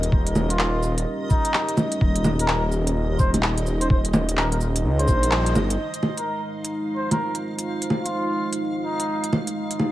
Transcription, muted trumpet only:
0, 0, Header, 1, 2, 480
1, 0, Start_track
1, 0, Key_signature, -4, "minor"
1, 0, Tempo, 472441
1, 120, Time_signature, 4, 2, 24, 8
1, 10070, End_track
2, 0, Start_track
2, 0, Title_t, "Muted trumpet"
2, 0, Program_c, 0, 59
2, 514, Note_on_c, 0, 65, 89
2, 992, Note_off_c, 0, 65, 0
2, 1324, Note_on_c, 0, 63, 92
2, 1802, Note_off_c, 0, 63, 0
2, 2443, Note_on_c, 0, 70, 92
2, 2685, Note_off_c, 0, 70, 0
2, 3238, Note_on_c, 0, 72, 88
2, 3359, Note_off_c, 0, 72, 0
2, 3867, Note_on_c, 0, 72, 85
2, 3926, Note_off_c, 0, 72, 0
2, 3963, Note_on_c, 0, 72, 74
2, 4057, Note_off_c, 0, 72, 0
2, 4453, Note_on_c, 0, 70, 90
2, 4543, Note_off_c, 0, 70, 0
2, 4595, Note_on_c, 0, 70, 74
2, 4650, Note_off_c, 0, 70, 0
2, 5079, Note_on_c, 0, 72, 90
2, 5734, Note_off_c, 0, 72, 0
2, 6275, Note_on_c, 0, 70, 80
2, 6521, Note_off_c, 0, 70, 0
2, 7069, Note_on_c, 0, 72, 76
2, 7195, Note_off_c, 0, 72, 0
2, 7225, Note_on_c, 0, 70, 89
2, 7477, Note_off_c, 0, 70, 0
2, 8177, Note_on_c, 0, 65, 82
2, 8664, Note_off_c, 0, 65, 0
2, 8995, Note_on_c, 0, 63, 83
2, 9477, Note_off_c, 0, 63, 0
2, 10070, End_track
0, 0, End_of_file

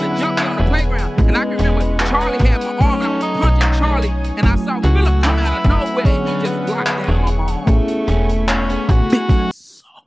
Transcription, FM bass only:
0, 0, Header, 1, 2, 480
1, 0, Start_track
1, 0, Tempo, 810811
1, 703, Time_signature, 4, 2, 24, 8
1, 5632, End_track
2, 0, Start_track
2, 0, Title_t, "FM bass"
2, 0, Program_c, 0, 39
2, 353, Note_on_c, 0, 28, 93
2, 634, Note_off_c, 0, 28, 0
2, 702, Note_on_c, 0, 33, 98
2, 781, Note_off_c, 0, 33, 0
2, 944, Note_on_c, 0, 28, 92
2, 1354, Note_off_c, 0, 28, 0
2, 1423, Note_on_c, 0, 33, 101
2, 1501, Note_off_c, 0, 33, 0
2, 2032, Note_on_c, 0, 35, 81
2, 2554, Note_off_c, 0, 35, 0
2, 2622, Note_on_c, 0, 30, 98
2, 2701, Note_off_c, 0, 30, 0
2, 2865, Note_on_c, 0, 37, 94
2, 3274, Note_off_c, 0, 37, 0
2, 3343, Note_on_c, 0, 30, 100
2, 3421, Note_off_c, 0, 30, 0
2, 4193, Note_on_c, 0, 28, 94
2, 4474, Note_off_c, 0, 28, 0
2, 4543, Note_on_c, 0, 33, 101
2, 4621, Note_off_c, 0, 33, 0
2, 4784, Note_on_c, 0, 28, 93
2, 5193, Note_off_c, 0, 28, 0
2, 5262, Note_on_c, 0, 33, 107
2, 5341, Note_off_c, 0, 33, 0
2, 5632, End_track
0, 0, End_of_file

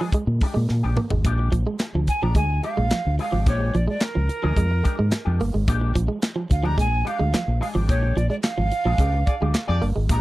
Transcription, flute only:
0, 0, Header, 1, 2, 480
1, 0, Start_track
1, 0, Tempo, 553506
1, 1081, Time_signature, 4, 2, 24, 8
1, 8848, End_track
2, 0, Start_track
2, 0, Title_t, "Flute"
2, 0, Program_c, 0, 73
2, 1808, Note_on_c, 0, 80, 94
2, 1929, Note_on_c, 0, 82, 99
2, 1942, Note_off_c, 0, 80, 0
2, 2045, Note_off_c, 0, 82, 0
2, 2050, Note_on_c, 0, 80, 103
2, 2271, Note_off_c, 0, 80, 0
2, 2291, Note_on_c, 0, 77, 107
2, 2735, Note_off_c, 0, 77, 0
2, 2787, Note_on_c, 0, 77, 102
2, 3001, Note_off_c, 0, 77, 0
2, 3019, Note_on_c, 0, 73, 85
2, 3261, Note_on_c, 0, 74, 82
2, 3274, Note_off_c, 0, 73, 0
2, 3366, Note_off_c, 0, 74, 0
2, 3371, Note_on_c, 0, 74, 89
2, 3498, Note_on_c, 0, 70, 92
2, 3511, Note_off_c, 0, 74, 0
2, 4692, Note_off_c, 0, 70, 0
2, 5650, Note_on_c, 0, 77, 85
2, 5770, Note_on_c, 0, 82, 97
2, 5783, Note_off_c, 0, 77, 0
2, 5887, Note_off_c, 0, 82, 0
2, 5891, Note_on_c, 0, 80, 109
2, 6130, Note_on_c, 0, 77, 101
2, 6143, Note_off_c, 0, 80, 0
2, 6597, Note_off_c, 0, 77, 0
2, 6602, Note_on_c, 0, 77, 95
2, 6656, Note_off_c, 0, 77, 0
2, 6847, Note_on_c, 0, 73, 91
2, 7080, Note_on_c, 0, 74, 82
2, 7093, Note_off_c, 0, 73, 0
2, 7187, Note_off_c, 0, 74, 0
2, 7192, Note_on_c, 0, 74, 91
2, 7244, Note_off_c, 0, 74, 0
2, 7312, Note_on_c, 0, 77, 107
2, 8477, Note_off_c, 0, 77, 0
2, 8767, Note_on_c, 0, 82, 99
2, 8848, Note_off_c, 0, 82, 0
2, 8848, End_track
0, 0, End_of_file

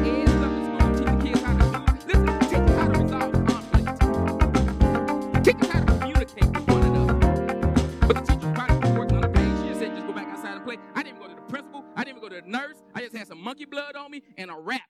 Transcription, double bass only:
0, 0, Header, 1, 2, 480
1, 0, Start_track
1, 0, Tempo, 535236
1, 717, Time_signature, 4, 2, 24, 8
1, 13052, End_track
2, 0, Start_track
2, 0, Title_t, "Double bass"
2, 0, Program_c, 0, 43
2, 239, Note_on_c, 0, 36, 107
2, 310, Note_off_c, 0, 36, 0
2, 719, Note_on_c, 0, 36, 94
2, 791, Note_off_c, 0, 36, 0
2, 955, Note_on_c, 0, 36, 93
2, 1026, Note_off_c, 0, 36, 0
2, 1318, Note_on_c, 0, 36, 94
2, 1390, Note_off_c, 0, 36, 0
2, 1440, Note_on_c, 0, 48, 93
2, 1511, Note_off_c, 0, 48, 0
2, 1919, Note_on_c, 0, 36, 93
2, 1991, Note_off_c, 0, 36, 0
2, 2278, Note_on_c, 0, 36, 79
2, 2350, Note_off_c, 0, 36, 0
2, 2399, Note_on_c, 0, 29, 93
2, 2471, Note_off_c, 0, 29, 0
2, 2522, Note_on_c, 0, 31, 86
2, 2594, Note_off_c, 0, 31, 0
2, 2641, Note_on_c, 0, 29, 99
2, 2712, Note_off_c, 0, 29, 0
2, 3000, Note_on_c, 0, 29, 94
2, 3071, Note_off_c, 0, 29, 0
2, 3357, Note_on_c, 0, 29, 77
2, 3429, Note_off_c, 0, 29, 0
2, 3599, Note_on_c, 0, 41, 45
2, 3637, Note_off_c, 0, 41, 0
2, 3717, Note_on_c, 0, 41, 101
2, 3789, Note_off_c, 0, 41, 0
2, 3958, Note_on_c, 0, 38, 90
2, 4030, Note_off_c, 0, 38, 0
2, 4077, Note_on_c, 0, 36, 94
2, 4149, Note_off_c, 0, 36, 0
2, 4317, Note_on_c, 0, 29, 100
2, 4389, Note_off_c, 0, 29, 0
2, 4796, Note_on_c, 0, 29, 94
2, 4868, Note_off_c, 0, 29, 0
2, 5157, Note_on_c, 0, 29, 105
2, 5228, Note_off_c, 0, 29, 0
2, 5275, Note_on_c, 0, 41, 96
2, 5347, Note_off_c, 0, 41, 0
2, 5756, Note_on_c, 0, 29, 87
2, 5828, Note_off_c, 0, 29, 0
2, 5995, Note_on_c, 0, 28, 96
2, 6067, Note_off_c, 0, 28, 0
2, 6115, Note_on_c, 0, 28, 89
2, 6187, Note_off_c, 0, 28, 0
2, 6235, Note_on_c, 0, 35, 96
2, 6307, Note_off_c, 0, 35, 0
2, 6358, Note_on_c, 0, 37, 78
2, 6430, Note_off_c, 0, 37, 0
2, 6476, Note_on_c, 0, 39, 103
2, 6547, Note_off_c, 0, 39, 0
2, 6838, Note_on_c, 0, 39, 87
2, 6909, Note_off_c, 0, 39, 0
2, 6954, Note_on_c, 0, 39, 90
2, 7025, Note_off_c, 0, 39, 0
2, 7194, Note_on_c, 0, 39, 86
2, 7266, Note_off_c, 0, 39, 0
2, 7437, Note_on_c, 0, 51, 45
2, 7475, Note_off_c, 0, 51, 0
2, 7553, Note_on_c, 0, 51, 88
2, 7624, Note_off_c, 0, 51, 0
2, 7795, Note_on_c, 0, 48, 86
2, 7867, Note_off_c, 0, 48, 0
2, 7914, Note_on_c, 0, 46, 93
2, 7985, Note_off_c, 0, 46, 0
2, 8154, Note_on_c, 0, 34, 93
2, 8225, Note_off_c, 0, 34, 0
2, 8395, Note_on_c, 0, 36, 92
2, 8466, Note_off_c, 0, 36, 0
2, 13052, End_track
0, 0, End_of_file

